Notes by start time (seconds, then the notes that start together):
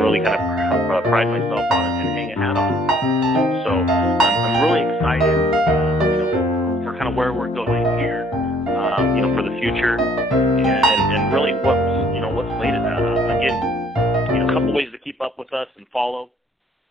Already playing: A#4 C#5 F#5
0.06 E3 A#3 F#4
0.25 D#5 F5 A5
0.39 F2
0.57 F5
0.71 D3 A3 G4 A4 C5 D#5
1.05 A#2 F4 A#4 D5
1.38 D3 A#3 F4
1.57 F5
1.70 F2 D5 F5 A#5
2.03 D3 A#3 F4
2.36 G2
2.55 D5 F5 A5
2.69 D3 B3 F4
2.89 D#5 G5 A#5
3.02 C3
3.22 A5
3.34 D#3 C4 D#4 C5 D#5 G5
3.68 F2
3.88 D#5 F5 A5
4.01 F3 C4 D#4
4.20 D5 F5 A#5
4.35 A#2
4.54 G5
4.68 F3 A#3 D4 A#4 D5 F5
5.00 D#2
5.20 G4 A#4 D#5
5.34 G3 A#3 D4
5.53 F5
5.66 D#2 A#4 D#5 F#5
6.00 F#3 A#3 D#4 F#4 A#4 D5
6.33 F2 F4 A4 C5
6.67 F3 A3 C4
7.00 C2
7.33 F3 A3 C4
7.66 A#1 A#2 F4 A#4 D5
7.85 D#5
7.99 F3 A#3 D4 A#4 D5 F5
8.32 F1 F2 G5
8.66 F3 A#3 D4 A#4 D5 F5
8.84 D#5
8.97 C2 C3 F4 A4 D5
9.18 F4 A4 C5
9.31 F3 A3 D#4
9.65 A#1 A#2
9.98 F3 A#3 D4 D#5
10.17 D5
10.30 C2 C3 A#4 C5 E5
10.64 G3 A#3 C4 C5 E5 G5
10.83 A#5
10.97 G1 G2 A5
11.17 G5
11.31 G3 A#3 C4 A#4 C5 E5
11.63 F1 F2 A#4 D5 F5
11.95 G1 G2
12.30 A#1 A#2
12.50 G5
12.63 A1 A2 F5
12.84 D#5
12.96 A#1 A#2 F4 A#4 D5
13.16 D#5
13.29 F1 F2 A#4 D5 F5
13.49 A5
13.62 F3 A#3 D4 G5
13.95 A#1 A#2 A#4 D5 F5
14.14 D#5
14.29 C2 C3 F4 A4 D5
14.48 F4 A4 C5
14.62 F3 A3 D#4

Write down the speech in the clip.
really kind of pr- uh, pride myself on and, and hang a hat on. So I'm I'm really excited, um, you know, for kind of where we're going here, um, you know, for the future, and and, and really what was you know what's slated. Uh, uh again, you know, a couple ways to keep up with us and follow.